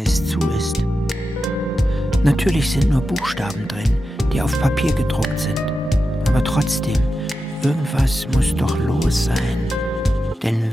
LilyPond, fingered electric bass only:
\new Staff \with { instrumentName = "Fingered electric bass" } { \clef bass \time 6/8 \key ees \major \tempo 4. = 58 ees,4 bes,,4. g,,8 | aes,,2~ aes,,8 bes,,8 | c,4 g,,4. aes,,8 | bes,,2~ bes,,8 d,8 |
ees,4 bes,,4. g,,8 | }